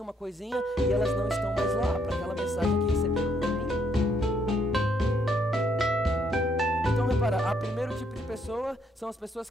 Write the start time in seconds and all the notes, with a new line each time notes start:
0.52 B4
0.77 A1 A3 C4 G4 B4, kick, cross-stick, snare
1.04 D5, snare
1.30 E5, snare
1.57 C4 G4 B4 D5, kick, cross-stick, snare
1.83 E2 E3, kick, snare
2.09 E2 C5, snare
2.36 B4, snare
2.61 F1 G#3 D4 G#4, kick, cross-stick, snare
2.88 E1 E3, kick, snare
3.16 B4, snare
3.42 G#3 D4 F4 C5, cross-stick, snare
3.68 B4, kick, snare
3.94 B1 B2 G#3 D4 F4, kick, cross-stick, snare
4.21 B1 A4, snare
4.46 G#3 D4 F4 G#4, snare
4.73 G#1 C5, kick, snare
4.99 A1 A3 C4 G4 B4, kick, cross-stick, snare
5.26 D5, snare
5.53 C4 G4 B4 E5, snare
5.79 E5, kick, cross-stick, snare
6.05 E2 E3, kick, snare
6.31 E2 C4 G4 B4 G5, snare
6.58 A5, snare
6.84 A1 C4 G4 B4, kick, cross-stick, snare
7.10 A1 A3 C4 G4 B4, kick, snare
7.37 D5, snare
7.63 cross-stick, snare
7.90 C4 G4 C5, kick, snare
8.16 E2 E3, kick, cross-stick, snare
8.42 E2 C4 G4 B4, snare
8.69 snare
8.95 A1 C4 G4 B4, kick, snare